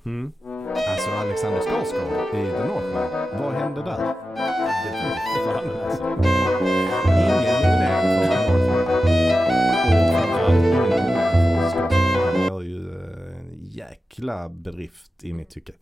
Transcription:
0.42 B2
0.63 D#3 F#3 B3 D#4
0.76 D#5
0.83 F#2
0.98 C5
1.06 D#3 F#3 B3 D#4
1.23 B4
1.28 B2 A4
1.48 D#3 F#3 B3 D#4
1.65 D#3 F#3 B3 D#4 G4
1.75 A4
1.85 F#2
1.91 B4
2.08 D#3 F#3 B3 D#4 A4
2.18 G4
2.27 B2 A4
2.43 B4
2.50 D#3 F#3 B3 D#4
2.70 F#2
2.92 D#3 F#3 B3 D#4
3.10 D#3 F#3 B3 D#4
3.28 A2
3.52 E3 A3 C4 E4
3.72 A2
3.96 E3 A3 C4 E4
4.17 A2
4.36 E3 A3 C4 E4 G5
4.48 F#5
4.56 E3 A3 C4 E4
4.67 A5
4.77 A2
4.95 G5
4.99 E3 A3 C4 E4
5.17 A2 A5
5.26 B5
5.35 B4
5.43 E3 A3 C4 E4
5.60 A2
5.82 E3 A3 C4 E4
6.00 E3 A3 C4 E4
6.18 B1, darbuka dum
6.23 C5
6.42 F#3 B3 D#4 F#4, darbuka tek
6.47 B4
6.60 F#2, darbuka tek
6.64 C5
6.74 darbuka tek
6.87 F#3 B3 D#4 F#4 C5, darbuka tek
6.96 darbuka tek
7.03 B1, darbuka dum
7.07 E5
7.26 F#3 B3 D#4 F#4 D#5, darbuka tek
7.45 F#3 B3 D#4 F#4 D#5
7.61 B1 F#5, darbuka dum
7.77 F#5
7.86 F#3 B3 D#4 F#4 E5, darbuka tek
7.96 darbuka tek
8.03 F#2, darbuka tek
8.18 darbuka tek
8.27 F#3 B3 D#4 F#4 D#5, darbuka tek
8.46 B1 B4, darbuka dum
8.66 F#3 B3 D#4 F#4, darbuka tek
8.85 F#3 B3 D#4 F#4 B4, darbuka tek
9.03 E2 D#5, darbuka dum
9.27 G3 B3 E4 G4 E5, darbuka tek
9.36 darbuka tek
9.46 B1 F#5, darbuka tek
9.57 darbuka tek
9.69 G3 B3 E4 G4, darbuka tek
9.73 G5
9.79 darbuka tek
9.88 E2, darbuka dum
9.92 E5
10.09 G3 B3 E4 G4 C5, darbuka tek
10.18 D#5
10.24 G3 C5
10.28 B3 E4 G4
10.34 A4 B4
10.41 B4
10.47 E2 A4, darbuka dum
10.55 B4
10.60 A4, darbuka tek
10.69 G3 B3 E4 G4, darbuka tek
10.73 B4
10.82 darbuka tek
10.89 B1 E5, darbuka tek
10.97 F#5
11.04 E5, darbuka tek
11.12 G3 B3 E4 G4, darbuka tek
11.25 darbuka tek
11.32 E2, darbuka dum
11.55 G3 B3 E4 G4, darbuka tek
11.64 darbuka tek
11.72 G3 B3 E4 G4, darbuka tek
11.90 B1 C5, darbuka dum
12.15 F#3 B3 D#4 F#4 B4, darbuka tek
12.25 darbuka tek
12.33 F#2 C5, darbuka tek

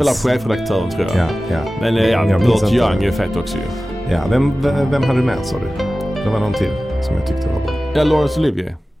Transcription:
Already playing: G1 G2 D3 G3 B3 D4 G4
0.13 A1 A2 C3 E3 A3 E4
0.52 E4
0.90 G4
1.08 A4
1.27 C4 G4
1.64 A4
2.02 G1 E4 B4
2.39 F1 F3 G3 F4 C5
2.76 F4
3.15 A4
3.52 C4
3.89 A4
4.26 F1 F4
4.64 G1 G2 E3 C4 G4
5.01 E4 B4
5.39 G4
5.76 G1 G2 B2 D3 G4 C5
6.15 G4 D5
6.52 B1 D4 C5
6.90 C2 C4 E4
7.27 E4
7.64 G4 B4
8.02 D4 C5
8.40 G4

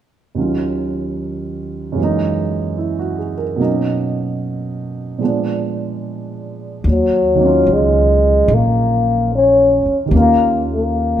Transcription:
0.35 D#2 D#3 F#3 C#4
0.39 F4
1.92 F#2 C#3
1.97 E3 G#3
2.01 A#3 D#4
2.78 E4
2.99 F#4
3.18 G#4
3.38 A#4
3.56 B2 F#3 A#3
3.60 C#4 D#4
5.18 A#2 F3 G#3
5.23 B3 D4
6.84 D#2
6.90 F#3
7.35 D#3 F#3
7.40 A#3 C#4
7.45 F4
7.66 C#2
7.73 G#3
8.48 A#1
8.54 A#3
9.35 C#4
9.86 muted upright bass stroke
10.06 D#3 G4
10.11 D#2 A#3 C#4
10.17 F4
10.72 A#3

